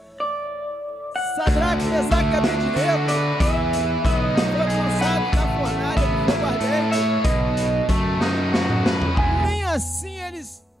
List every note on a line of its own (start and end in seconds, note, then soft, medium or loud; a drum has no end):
0.20 1.15 D5 medium
1.16 2.12 F#5 medium
1.46 2.02 D2 medium
1.46 3.07 D3 medium
1.46 kick loud
1.46 closed hi-hat medium
1.80 closed hi-hat medium
2.11 2.67 D2 medium
2.11 3.39 A3 medium
2.11 3.08 E5 loud
2.11 kick medium
2.11 closed hi-hat medium
2.44 3.40 D4 medium
2.44 snare loud
2.44 closed hi-hat medium
2.75 3.31 D3 medium
2.75 3.40 F#4 medium
2.75 closed hi-hat medium
3.08 4.99 B4 medium
3.08 3.40 D5 medium
3.08 closed hi-hat medium
3.40 3.96 E2 loud
3.40 5.00 E3 medium
3.40 4.00 E5 loud
3.40 kick loud
3.40 closed hi-hat medium
3.73 closed hi-hat medium
4.05 4.32 B1 loud
4.05 5.35 B3 medium
4.05 4.16 E5 medium
4.05 kick medium
4.05 closed hi-hat medium
4.16 5.01 D#5 medium
4.35 5.19 B1 medium
4.35 5.32 D#4 medium
4.35 snare loud
4.35 closed hi-hat medium
4.67 5.32 G#4 medium
4.67 closed hi-hat medium
4.99 5.35 B4 medium
4.99 5.96 F#5 medium
4.99 closed hi-hat medium
5.32 5.88 A1 medium
5.32 6.93 A3 medium
5.32 kick loud
5.32 closed hi-hat medium
5.65 closed hi-hat medium
5.97 6.52 A1 loud
5.97 7.89 B3 medium
5.97 6.91 E5 medium
5.97 kick medium
5.97 closed hi-hat medium
6.28 7.25 E4 medium
6.28 snare loud
6.28 closed hi-hat medium
6.60 7.16 A2 medium
6.60 7.25 A4 medium
6.60 closed hi-hat medium
6.91 7.24 C#5 medium
6.91 7.24 E5 medium
6.91 closed hi-hat medium
7.24 7.80 B1 medium
7.24 8.85 B2 medium
7.24 7.93 D#5 medium
7.24 kick loud
7.24 closed hi-hat medium
7.57 closed hi-hat medium
7.89 8.17 F#2 medium
7.89 9.15 A3 medium
7.89 kick medium
7.89 closed hi-hat medium
8.20 9.04 F#2 medium
8.20 9.16 D#4 medium
8.20 snare medium
8.53 9.16 F#4 medium
8.53 snare medium
8.70 mid tom medium
8.85 9.17 B4 medium
8.85 snare loud
9.02 floor tom medium
9.15 9.47 E1 medium
9.15 9.42 E3 medium
9.15 9.42 G#3 medium
9.15 9.43 B3 loud
9.15 9.43 E4 loud
9.15 9.48 G#5 medium
9.15 kick loud
9.15 floor tom loud